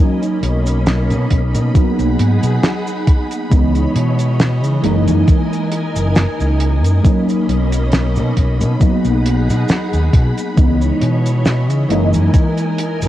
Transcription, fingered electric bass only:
0.43 1.12 B1 loud
1.11 1.24 B2 medium
1.31 1.56 B1 medium
1.55 1.68 B2 medium
1.99 2.12 B1 medium
2.19 2.35 G#2 medium
2.43 2.56 B2 medium
3.52 3.82 C#2 loud
3.95 4.64 B2 loud
4.64 4.77 C#3 medium
4.84 5.09 F#1 medium
5.08 5.21 F#2 medium
5.96 6.24 F#1 medium
6.40 6.84 C#2 medium
6.84 6.98 F#2 loud
7.49 8.18 B1 loud
8.17 8.30 B2 medium
8.37 8.62 B1 medium
8.61 8.74 B2 medium
9.05 9.51 B1 medium
9.49 9.62 B2 medium
9.93 10.06 D#2 medium
10.13 10.29 B2 medium
10.57 10.88 C#2 loud
11.02 11.70 B2 loud
11.70 11.83 C#3 loud
11.90 12.15 F#1 medium
12.14 12.27 F#2 medium
13.02 13.08 F#1 medium

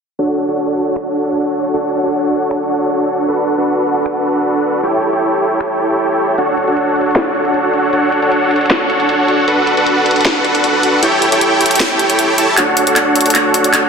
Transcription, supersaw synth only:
0.19 0.46 D4 medium
0.19 0.46 F#4 medium
0.19 0.46 A4 medium
0.19 0.46 C#5 medium
0.19 0.46 F#5 medium
0.48 1.71 D4 medium
0.48 1.71 F#4 medium
0.48 1.71 A4 medium
0.48 1.71 C#5 medium
0.48 1.71 F#5 medium
1.74 2.01 D4 medium
1.74 2.01 F#4 medium
1.74 2.01 A4 medium
1.74 2.01 C#5 medium
1.74 2.01 F#5 loud
2.03 3.26 D4 medium
2.03 3.26 F#4 medium
2.03 3.26 A4 medium
2.03 3.26 C#5 medium
2.03 3.26 F#5 medium
3.28 3.55 D4 medium
3.28 3.55 F#4 medium
3.28 3.56 A4 medium
3.28 3.55 B4 medium
3.28 3.55 F#5 medium
3.58 4.81 D4 medium
3.58 4.81 F#4 medium
3.58 4.81 A4 medium
3.58 4.81 B4 medium
3.58 4.81 F#5 medium
4.83 5.10 E4 medium
4.83 5.10 G4 medium
4.83 5.10 A4 medium
4.83 5.10 C#5 medium
4.83 5.10 G5 loud
5.13 6.36 E4 medium
5.13 6.36 G4 medium
5.13 6.36 A4 medium
5.13 6.36 C#5 medium
5.13 6.36 G5 medium
6.38 6.65 D4 medium
6.38 6.65 F#4 medium
6.38 6.65 A4 medium
6.38 6.65 C#5 medium
6.38 6.65 F#5 medium
6.68 7.91 D4 medium
6.68 7.91 F#4 medium
6.68 7.91 A4 medium
6.68 7.91 C#5 medium
6.68 7.91 F#5 medium
7.93 8.20 D4 medium
7.93 8.20 F#4 medium
7.93 8.20 A4 medium
7.93 8.20 C#5 medium
7.93 8.20 F#5 loud
8.22 9.46 D4 medium
8.22 9.46 F#4 medium
8.22 9.46 A4 medium
8.22 9.46 C#5 medium
8.22 9.46 F#5 medium
9.48 9.75 D4 medium
9.48 9.75 F#4 medium
9.48 9.75 A4 medium
9.48 9.75 B4 medium
9.48 9.75 F#5 medium
9.77 11.00 D4 medium
9.77 11.00 F#4 medium
9.77 11.00 A4 medium
9.77 11.00 B4 medium
9.77 11.00 F#5 medium
11.03 11.30 E4 medium
11.03 11.30 G4 medium
11.03 11.30 A4 medium
11.03 11.30 C#5 medium
11.03 11.30 G5 loud
11.32 12.36 E4 medium
11.32 12.36 G4 medium
11.32 12.36 A4 medium
11.32 12.36 C#5 medium
11.32 12.36 G5 medium
12.38 12.55 E4 medium
12.38 12.55 G4 medium
12.38 12.55 A4 medium
12.38 12.55 C#5 medium
12.38 12.55 A5 medium
12.57 12.85 D4 medium
12.57 12.85 F#4 medium
12.57 12.85 A4 medium
12.57 12.85 C#5 medium
12.57 12.85 F#5 medium
12.87 13.88 D4 medium
12.87 13.88 F#4 medium
12.87 13.88 A4 medium
12.87 13.88 C#5 medium
12.87 13.88 F#5 medium

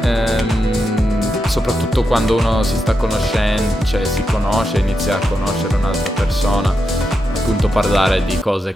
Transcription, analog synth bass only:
0.04 0.20 E1 loud
0.27 0.43 E1 medium
0.51 0.67 E1 medium
0.74 0.83 E1 medium
0.98 1.14 E1 medium
1.22 1.30 E1 medium
1.45 1.61 E1 loud
1.69 1.85 E2 medium
1.93 2.09 E1 medium
2.16 2.32 E1 loud
2.40 2.56 E1 medium
2.63 2.79 E1 medium
2.87 2.95 E1 loud
3.11 3.27 E1 medium
3.34 3.42 E1 loud
3.58 3.74 E1 medium
3.82 3.98 E1 loud
4.05 4.21 E1 loud
4.29 4.45 E1 medium
4.52 4.61 E1 medium
4.76 4.92 E1 medium
5.00 5.08 E1 medium
5.23 5.39 E1 loud
5.47 5.63 E2 medium
5.71 5.87 E1 medium
5.94 6.02 E1 medium
6.18 6.34 E2 medium
6.41 6.57 E1 medium
6.65 6.73 E1 loud
6.89 7.05 E1 medium
7.12 7.20 E1 loud
7.36 7.52 E1 medium
7.60 7.76 E1 loud
7.83 7.99 E1 loud
8.07 8.23 E1 medium
8.30 8.38 E1 medium

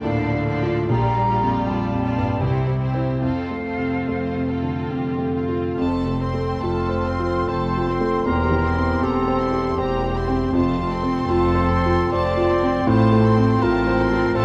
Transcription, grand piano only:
0.00 0.85 D2 soft
0.00 0.05 A2 soft
0.00 0.92 A#2 soft
0.00 0.34 A3 soft
0.05 0.50 A2 soft
0.34 0.79 A3 soft
0.63 0.90 F4 soft
0.89 2.38 A#1 soft
1.17 1.57 G3 soft
1.41 1.82 F2 soft
1.67 2.07 G3 soft
1.91 2.31 F2 soft
2.17 2.42 G2 soft
2.41 3.19 C2 soft
2.67 3.11 G3 soft
2.94 3.19 E4 soft
2.94 3.20 C5 soft
3.21 5.74 F2 soft
3.51 3.97 A3 soft
3.78 4.25 C3 soft
4.09 4.53 A3 soft
4.36 4.80 C3 soft
4.63 4.91 D3 soft
4.91 5.38 C3 soft
5.18 5.67 A3 soft
5.49 5.78 F4 soft
5.78 8.22 F2 soft
6.06 6.50 C3 soft
6.34 6.78 A3 soft
6.63 7.09 F4 soft
6.89 7.37 C5 soft
7.20 7.65 F4 soft
7.49 7.91 C5 soft
7.77 8.17 F4 soft
8.01 8.26 A3 soft
8.26 10.49 E2 soft
8.51 8.92 E3 soft
8.75 9.17 C4 soft
9.02 9.43 G4 soft
9.28 9.68 C5 soft
9.52 9.93 G4 soft
9.78 10.19 C5 soft
10.02 10.43 G4 soft
10.28 10.53 C4 soft
10.52 12.82 F2 soft
10.77 11.18 C3 soft
11.03 11.44 C4 soft
11.30 11.73 F4 soft
11.55 12.00 C5 soft
11.86 12.28 F4 soft
12.12 12.53 C5 soft
12.37 12.77 F4 soft
12.63 12.87 C4 soft
12.87 14.44 A2 medium
13.12 13.52 A3 soft
13.38 13.77 C4 soft
13.63 14.01 F4 medium
13.87 14.25 C5 soft
14.13 14.44 F4 soft
14.35 14.44 C5 soft

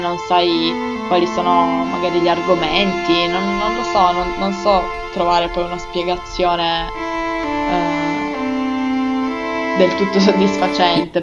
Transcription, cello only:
0.48 0.97 B3 medium
0.96 1.43 A3 medium
1.42 1.84 C4 medium
1.85 6.43 F4 loud
6.96 7.45 E4 medium
7.44 8.37 D4 loud
8.36 9.29 C4 medium
9.27 10.23 E4 loud
10.21 11.04 D4 medium

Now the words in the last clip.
non sai quali sono magari gli argomenti, non, non lo so, non, non, so trovare poi una spiegazione uh, del tutto soddisfacente,